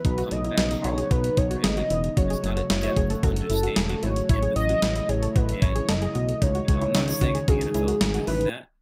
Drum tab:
HH |xxxxxxxxxxxxxxxx|xxxxxxxxxxxxxxxx|xxxxxxxxxxxxxxxx|xxxxxxxxxxxxxxox|
SD |----o-------o---|----o-------o---|----o-------o---|----o-------o---|
BD |o-------o-o-----|o-----o-o-------|o-------o-o-----|o-o---o-o-------|